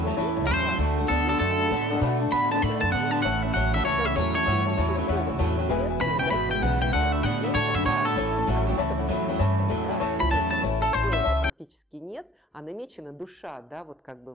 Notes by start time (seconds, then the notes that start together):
Already playing: E2
0.05 A2 F#3 A3 C#4 E4 C#5 E5 A5
0.17 E2 A2 E3 A3 C#4 E4 C#5 E5 A5
0.36 C#2 A3 C#4 E4 C#5 E5 A5
0.47 E2 A2 E3 F#3 A3 C#4 E4 C5 C#5 A5
0.66 A2 F#3 A3 E4 C#5 E5 A5
0.77 D2 D3 A3 D4 F#4 D5 F#5 A5
0.98 A3 D4 F#4 D5 F#5 A5
1.08 D2 D3 A3 B3 D4 F#4 A4 D5
1.28 D3 A3 B3 D4 F#4 A4 D5 F#5 A5
1.38 F#2 D3 A3 A4 D5 F#5
1.42 D4 F#4
1.59 A3 D4 F#4 D5 F#5 B5
1.70 A2 D3 A3 B3 D4 F#4 D5 A5
1.89 D3 A3 B3 D4 F#4 D5 F#5 A5
2.00 B2 D3 A3 D4 F#4 D5 F#5 B5
2.19 A3 D4 F#4 D5 F#5 A5
2.31 A2 D3 A3 B3 D4 F#4 F#5 B5
2.51 D3 A3 B3 D4 F#4 D5 F#5 A5 B5
2.61 A2 D3 A3 D4 F#4 D5 F#5 B5
2.81 F#2 D4 F#4 D5 F#5 A5
2.92 A2 D3 A3 B3 D4 F#4 D5 F#5 A5
3.11 D3 B3 D4 F#4 D5 F#5 A5 B5
3.16 A3
3.22 A1 A2 E3 A3 C#4 E4 C#5 E5 F#5 A5
3.43 C#4 E4 C#5 E5 A5
3.47 A3
3.54 A1 A2 E3 F#3 A3 C#4 E4 C#5 E5 F#5 A5
3.73 A2 F#3 A3 C#4 E4 C#5 E5 A5
3.84 C#2 A2 E3 A3 C#4 E4 C#5 E5 A5
4.04 A3 C#4 E4 C#5 E5 F#5
4.15 E2 A2 E3 F#3 A3 C#4 E4 C#5 E5 A5
4.34 A2 F#3 A3 C#4 E4 C#5 E5 A5
4.46 G2 A2 E3 A3 C#4 E4 C#5 E5 F#5
4.65 A3 C#4 E4 C#5 E5 A5
4.77 E2 A2 E3 F#3 A3 C#4 E4 C#5 E5 A5
4.96 A2 F#3 A3 C#4 E4 C#5 E5 B5
5.07 E2 A2 E3 A3 C#4 E4 C#5 E5 F#5
5.27 C#2 A3 C#4 E4 C#5 E5 F#5
5.38 E2 A2 E3 F#3 A3 C#4 E4 C#5 E5 A5
5.57 A2 F#3 A3 C#4 E4 C#5 E5 G5
5.69 E1 E2 B2 E3 G#3 B3 E4 B4 E5 G#5
5.88 E3 G#3 B3 E4 B4 E5 G#5
5.99 E1 E2 B2 C#3 E3 G#3 B3 E4 B4 B5
6.19 E2 C#3 E3 G#3 B3 E4 B4 E5 G5 G#5
6.30 G#1 E2 B2 E3 G#3 B3 E4 B4 E5 B5
6.49 E3 G#3 B3 E4 B4 E5 G5 B5
6.61 B1 E2 B2 C#3 E3 G#3 B3 E4 B4 F#5 G#5
6.81 E2 C#3 E3 G#3 B3 E4 B4 E5 F#5 G5
6.92 D2 D3 A3 D4 F#4 D5 F#5 A5
7.11 A3 D4 F#4 D5 E5 B5
7.23 A2 D3 A3 B3 D4 F#4 D5 F#5 B5
7.43 D3 A3 B3 D4 F#4 D5 E5 F#5 B5
7.54 A2 D3 A3 D4 F#4 C#5 D5 F#5 A5
7.74 F#2 A3 D4 F#4 D5 E5 F#5 B5
7.85 A2 D3 A3 B3 D4 F#4 C#5 D5 F#5 A5
8.05 D3 A3 B3 D4 F#4 A4 D5 F#5 B5
8.16 A1 A2 E3 A3 C#4 E4 C#5 E5 A5
8.36 A3 C#4 E4 C#5 E5 A5
8.46 A1 A2 E3 F#3 A3 C#4 E4 C#5 E5 F#5
8.66 A2 F#3 A3 C#4 E4 C#5 E5 G5
8.78 C#2 A2 E3 A3 C#4 E4 C#5 E5 A5
8.97 A3 C#4 E4 C#5 E5 F#5
9.08 E2 A2 E3 F#3 A3 C#4 E4 C#5 E5 B5
9.28 A2 F#3 A3 C#4 E4 C#5 E5 G5
9.39 G2 A2 E3 A3 C#4 E4 C#5 E5 A5
9.58 A3 C#4 E4 C#5 E5 A5
9.69 E2 A2 E3 F#3 A3 C#4 E4 C#5 E5 A5
9.88 A2 F#3 A3 C#4 E4 C#5 E5 A5
9.99 E2 A2 E3 A3 C#4 E4 C#5 E5 A5
10.19 C#2 A3 C#4 E4 C#5 E5 A5 B5
10.31 E2 A2 E3 F#3 A3 C#4 E4 C#5 E5 A5
10.51 A2 F#3 A3 C#4 E4 C#5 E5 A5 B5
10.62 A1 A2 E3 A3 C#4 E4 C#5 E5 A5
10.82 C#4 E4 A4 C#5 E5
10.93 A1 A2 E3 A3 C#4 E4 C5 C#5 A5
11.13 A3 C#4 E4 C#5 E5 F#5
11.23 C#2 E3 A3 C#4 C#5 E5 A5
11.28 E4
11.44 A3 C#4 E4 C#5 E5 G5 A5